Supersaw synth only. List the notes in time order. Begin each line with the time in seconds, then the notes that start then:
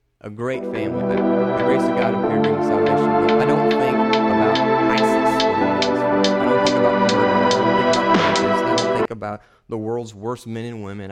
0.54 B2 G3 E4 B4
2.23 D3 A3 F4 A4
3.92 C3 E4 A4
5.61 B2 G3 D4 B4
7.30 E4
8.99 D3 A3 F4 A4